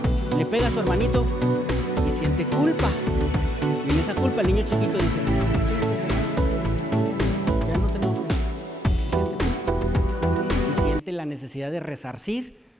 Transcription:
0.04 B1 D3 F#3 B3 F#4, kick, closed hi-hat, crash
0.18 closed hi-hat
0.31 B2 B3 D4 F#4 B4, closed hi-hat
0.45 closed hi-hat
0.59 B1, snare, closed hi-hat
0.73 closed hi-hat
0.87 B1 B3 D4 F#4 B4, closed hi-hat
1.00 B1, closed hi-hat
1.14 B1, kick, closed hi-hat
1.28 closed hi-hat
1.42 B2 B3 D4 F#4 B4, closed hi-hat
1.55 closed hi-hat
1.69 B1, snare, closed hi-hat
1.83 closed hi-hat
1.97 D2 B3 D4 F#4 A4, kick, closed hi-hat
2.10 closed hi-hat
2.24 D2 A3 F#4, closed hi-hat
2.38 closed hi-hat
2.52 D3 B3 D4 F#4 A4, closed hi-hat
2.65 closed hi-hat
2.79 D2, snare, closed hi-hat
2.93 closed hi-hat
3.07 D2 B3 D4 F#4 A4, kick, closed hi-hat
3.21 D2, closed hi-hat
3.34 D2, kick, closed hi-hat
3.48 closed hi-hat
3.62 D3 B3 D4 F#4 A4, closed hi-hat
3.75 closed hi-hat
3.89 D2, snare, closed hi-hat
4.03 closed hi-hat
4.17 F#2 B3 D4 F#4 A4, closed hi-hat
4.30 closed hi-hat
4.44 A1 C#3 E3 A3 E4, kick, closed hi-hat
4.58 closed hi-hat
4.72 A2 A3 C#4 E4 A4, closed hi-hat
4.85 closed hi-hat
4.99 A1, snare, closed hi-hat
5.13 closed hi-hat
5.27 A1 A3 C#4 E4 G4, closed hi-hat
5.41 A1, closed hi-hat
5.54 A1, kick, closed hi-hat
5.68 closed hi-hat
5.82 A2 A3 C#4 E4 A4, closed hi-hat
5.96 closed hi-hat
6.09 A1, snare, closed hi-hat
6.23 closed hi-hat
6.37 C#2 A3 C#4 E4 B4, kick, closed hi-hat
6.51 closed hi-hat
6.65 A1 G3, closed hi-hat
6.79 closed hi-hat
6.92 A2 A3 C#4 E4 A4, closed hi-hat
7.06 closed hi-hat
7.20 A1, snare, closed hi-hat
7.33 closed hi-hat
7.47 A1 A3 C#4 E4 B4, kick, closed hi-hat
7.61 A1, closed hi-hat
7.74 A1, kick, closed hi-hat
7.89 closed hi-hat
8.02 A2 A3 C#4 E4 F#4, closed hi-hat
8.16 closed hi-hat
8.30 kick, snare
8.85 E1 E3 G3 B3 F#4, kick, closed hi-hat, crash
8.99 closed hi-hat
9.12 E2 E4 F#4 G4 B4, closed hi-hat
9.26 closed hi-hat
9.40 E1, snare, closed hi-hat
9.54 closed hi-hat
9.67 E1 E4 F#4 G4 B4, closed hi-hat
9.81 E1, closed hi-hat
9.95 E1, kick, closed hi-hat
10.09 closed hi-hat
10.22 E2 E4 F#4 G4 B4, closed hi-hat
10.36 closed hi-hat
10.50 E1, snare, closed hi-hat
10.64 closed hi-hat
10.77 G1 E4 F#4 G4 B4, kick, closed hi-hat
10.91 closed hi-hat

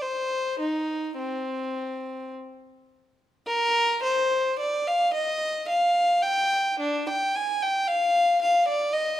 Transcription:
0.02 C5
0.60 D#4
1.18 C4
3.47 A#4
4.03 C5
4.59 D5
4.87 F5
5.14 D#5
5.69 F5
6.22 G5
6.79 D4
7.09 G5
7.35 G#5
7.62 G5
7.88 F5
8.42 F5
8.68 D5
8.93 D#5

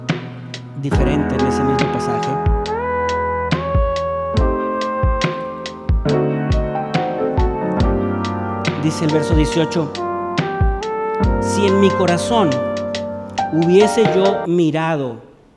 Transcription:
Already playing: B2 A3 C4 D#4 F#4
0.09 finger snap, snare, closed hi-hat
0.54 closed hi-hat
0.92 E2 G#3 B3, kick, closed hi-hat
0.97 D#4 F#4
1.38 G#4, closed hi-hat
1.79 finger snap, snare, closed hi-hat
2.23 closed hi-hat
2.46 kick
2.66 B4, closed hi-hat
3.09 closed hi-hat
3.51 C#5, finger snap, snare, closed hi-hat
3.75 kick
3.96 closed hi-hat
4.34 A3 C4 C5, kick, closed hi-hat
4.38 D#4 G4
4.81 closed hi-hat
5.03 kick
5.21 finger snap, snare, closed hi-hat
5.66 closed hi-hat
5.89 kick
6.05 D3 A3 C4, closed hi-hat
6.10 D#4 F#4
6.50 D#5, kick, closed hi-hat
6.75 G5
6.94 D#4 C5 F#5, finger snap, snare, closed hi-hat
7.18 C4 A4
7.37 A3 F#4 A5, kick, closed hi-hat
7.61 F#3 D#4
7.77 G2 A#3 C4, kick, closed hi-hat
7.81 D4 F4 G4
8.24 closed hi-hat
8.65 finger snap, snare, closed hi-hat
9.09 A#4, closed hi-hat
9.32 kick
9.52 closed hi-hat
9.95 F4, closed hi-hat
10.38 G4, finger snap, snare, closed hi-hat
10.61 kick
10.82 A4, closed hi-hat
11.20 G2 A#3 C4, kick, closed hi-hat
11.24 D4 F4 A#4 C5
11.68 C5, closed hi-hat
11.90 closed hi-hat
12.04 C#5, closed hi-hat
12.10 D5
12.52 closed hi-hat
12.77 closed hi-hat
12.95 closed hi-hat
13.38 G5, closed hi-hat
13.62 closed hi-hat
13.80 D5 F5 A#5, closed hi-hat
14.05 A#4 D#5 G5, snare
14.24 A4 D5 F5, closed hi-hat

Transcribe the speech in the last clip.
diferente en ese mismo pasaje. Dice el verso 18, si en mi corazón hubiese yo mirado